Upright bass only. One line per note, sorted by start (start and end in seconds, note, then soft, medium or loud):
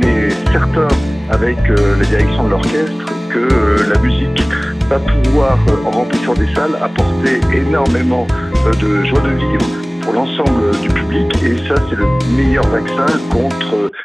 0.03 0.24 D2 medium
0.47 0.86 C2 medium
0.91 1.53 D2 medium
1.59 2.61 A1 medium
3.51 3.72 D2 medium
3.95 4.34 C2 medium
4.39 5.01 D2 medium
5.06 5.44 A1 medium
5.50 5.66 A1 medium
6.37 6.53 D2 medium
6.99 7.20 F2 medium
7.43 7.81 D#2 medium
7.87 8.49 F2 medium
8.54 9.56 C2 medium
10.47 10.68 F2 medium
10.90 11.29 D#2 medium
11.34 11.97 F2 medium
12.02 12.47 C2 medium
12.45 12.62 F1 medium
13.32 13.49 F2 medium